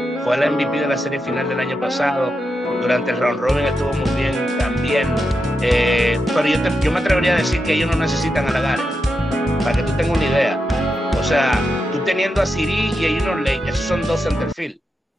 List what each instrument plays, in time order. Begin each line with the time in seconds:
Already playing: grand piano E3 A3 B3 C#4 G#4, alto saxophone B3
0.16 alto saxophone C#4
0.42 grand piano E3 A3 B3 C#4 G#4
1.26 grand piano F3 A3 B3 D4 A4
1.32 grand piano F#3
1.82 alto saxophone C#4
2.38 alto saxophone B3
2.64 grand piano F3 A3 B3 D4 B4
2.71 grand piano F#3
2.97 alto saxophone A3
3.47 fretless electric bass F#1, grand piano F#3 A3 C#4 E4 A4, kick, closed hi-hat
3.63 clean electric guitar C#4 E4 A4, snare
3.75 clean electric guitar C#4 E4 A4, closed hi-hat
3.92 fretless electric bass G#1, muted clean electric guitar stroke, closed hi-hat
4.05 fretless electric bass A1, alto saxophone C#4, muted clean electric guitar stroke, snare
4.21 muted clean electric guitar stroke
4.33 alto saxophone B3, clean electric guitar C#4 E4 B4, closed hi-hat
4.48 muted clean electric guitar stroke, snare, closed hi-hat
4.60 muted clean electric guitar stroke, kick, closed hi-hat
4.75 fretless electric bass F#1, clean electric guitar C#4 E4 A4, snare
4.87 grand piano F#3 A3 C#4 E4 A4, alto saxophone A3, clean electric guitar C#4 E4 A4, closed hi-hat
5.03 fretless electric bass E1, muted clean electric guitar stroke, closed hi-hat
5.14 fretless electric bass F#1, grand piano F#3 A#3 D4 E4 A4, muted clean electric guitar stroke, snare
5.19 alto saxophone F#3
5.30 clean electric guitar A#3 E4 A4, kick, closed hi-hat
5.42 fretless electric bass C2, clean electric guitar A#3 E4 A4, closed hi-hat
5.57 muted clean electric guitar stroke, closed hi-hat
5.70 fretless electric bass B1, grand piano F#3 A3 B3 D#4 A4, muted clean electric guitar stroke, kick, closed hi-hat
5.85 clean electric guitar B3 D#4 A4, closed hi-hat
5.98 fretless electric bass B1, clean electric guitar B3 D#4 A4, closed hi-hat
6.13 muted clean electric guitar stroke, closed hi-hat
6.26 alto saxophone C#4, muted clean electric guitar stroke, snare
6.41 muted clean electric guitar stroke, closed hi-hat
6.53 fretless electric bass B1, clean electric guitar B3 D#4 B4, closed hi-hat
6.70 muted clean electric guitar stroke, snare, closed hi-hat
6.81 muted clean electric guitar stroke, kick, closed hi-hat
6.86 alto saxophone B3
6.96 clean electric guitar B3 D#4 A4, snare, closed hi-hat
7.09 fretless electric bass D#2, grand piano F#3 A3 B3 D#4 A4, clean electric guitar B3 D#4 A4, kick, closed hi-hat
7.14 alto saxophone A3
7.25 muted clean electric guitar stroke, closed hi-hat
7.37 fretless electric bass B2, muted clean electric guitar stroke, snare
7.41 alto saxophone F#3
7.52 clean electric guitar B3 D#4 A4, kick
7.65 fretless electric bass G#2, clean electric guitar B3 D#4 A4, closed hi-hat
7.80 fretless electric bass A#1, muted clean electric guitar stroke, closed hi-hat
7.92 fretless electric bass A1, grand piano E3 A3 B3 C#4 F#4, muted clean electric guitar stroke, kick, closed hi-hat
8.00 grand piano G#4
8.08 clean electric guitar B3 C#4 G#4, snare
8.20 clean electric guitar B3 C#4 G#4, closed hi-hat
8.35 fretless electric bass B1, muted clean electric guitar stroke, closed hi-hat
8.48 fretless electric bass C#2, alto saxophone E4, muted clean electric guitar stroke, snare
8.63 muted clean electric guitar stroke, closed hi-hat
8.76 clean electric guitar B3 C#4 A4, alto saxophone D4, closed hi-hat
8.91 muted clean electric guitar stroke, snare, closed hi-hat
9.04 alto saxophone C#4, muted clean electric guitar stroke, kick, closed hi-hat
9.18 fretless electric bass A1, clean electric guitar B3 C#4 G#4
9.30 grand piano E3 G#3 B3 C#4 G#4, clean electric guitar B3 C#4 G#4, alto saxophone B3, closed hi-hat
9.46 fretless electric bass G#1, muted clean electric guitar stroke, closed hi-hat
9.58 fretless electric bass B1, alto saxophone G#3, muted clean electric guitar stroke, snare
9.74 clean electric guitar B3 C#4 G#4, kick
9.87 fretless electric bass G1, clean electric guitar B3 C#4 G#4, closed hi-hat
10.02 muted clean electric guitar stroke, snare, closed hi-hat
10.14 fretless electric bass F#1, grand piano F#3 A3 C#4 E4 G#4, clean electric guitar A3 E4 G#4, kick, snare, crash
10.69 fretless electric bass F#1, grand piano F#3 A3 C#4 E4 G#4, clean electric guitar A3 E4 G#4, alto saxophone C#4, kick, snare
11.11 fretless electric bass F#1, grand piano F#3 A3 C#4 E4 G#4, clean electric guitar A3 E4 A4, kick, snare
11.27 alto saxophone B3
11.51 fretless electric bass F#1, grand piano F#3 A3 C#4 E4 G#4, clean electric guitar A3 E4 G#4, kick, snare, crash
11.81 alto saxophone A3
12.35 fretless electric bass F#1, grand piano F#3 A3 C#4 E4 G#4, clean electric guitar A3 E4 G#4, alto saxophone G#4, kick, closed hi-hat
12.50 muted clean electric guitar stroke
12.63 clean electric guitar A3 E4 G#4, closed hi-hat
12.78 fretless electric bass G#1, clean electric guitar A3 E4 G#4
12.91 fretless electric bass A1, muted clean electric guitar stroke, snare, closed hi-hat
13.06 clean electric guitar A3 E4 G#4
13.18 grand piano F#3 A3 C#4 E4 G#4, clean electric guitar A3 E4 G#4, kick, closed hi-hat
13.32 grand piano F#3 A3 C#4 E4 G#4, muted clean electric guitar stroke
13.46 alto saxophone B4, muted clean electric guitar stroke, kick, closed hi-hat
13.61 fretless electric bass F#1, clean electric guitar A3 E4 G#4
13.74 clean electric guitar A3 E4 G#4, alto saxophone C#5, kick, closed hi-hat
13.89 fretless electric bass E1, muted clean electric guitar stroke
14.01 fretless electric bass G#1, alto saxophone D5, muted clean electric guitar stroke, snare, closed hi-hat
14.18 clean electric guitar A3 E4 G#4
14.29 fretless electric bass B1, grand piano G3 B3 D4 D#4 G#4, clean electric guitar A3 D#4 G4, kick, closed hi-hat
14.37 grand piano A4
14.46 muted clean electric guitar stroke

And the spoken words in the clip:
Fue el MVP de la serie final del año pasado. Durante el round robin estuvo muy bien también. Eh, pero yo, te, yo me atrevería a decir que ellos no necesitan a Lagares. Para que tú tengas una idea. O sea, tú teniendo a Siri y a Junior Lake, esos son dos centerfield.